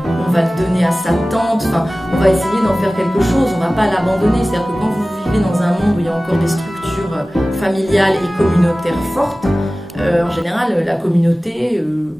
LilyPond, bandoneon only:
\new Staff \with { instrumentName = "Bandoneon" } { \time 4/4 \key b \phrygian \tempo 4 = 115 << { b'8 a'4 b'16. e''32 d''8 b'8 g''8 fis''8~ | fis''8 e''4 e''8 fis''8 fis''4 f''8 | dis''8 b'4 dis''8 fis''8 dis''8 g''8 fis''8~ | fis''8 e''4 e''8 g''8 r8 a''8 gis''8~ |
gis''8 e''4 e''8 g''8 r8 fis''8 e''8 | } \\ { b8 a4 b8 d'8 b8 g'8 fis'8~ | fis'8 e'4 e'8 fis'8 fis'4 f'8 | dis'8 b4 dis'8 fis'8 dis'8 g'8 fis'8~ | fis'8 e'4 e'8 g'8 r8 a'8 gis'8~ |
gis'8 e'4 e'8 g'8 r8 fis'8 e'8 | } >> }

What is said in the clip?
on va le donner à sa tante, enfin, on va essayer d'en faire quelque chose, on va pas l'abandonner. C'est-à-dire que quand vous vivez dans un monde où il y a encore des structures euh, familiales et communautaires fortes, euh, en général, la communauté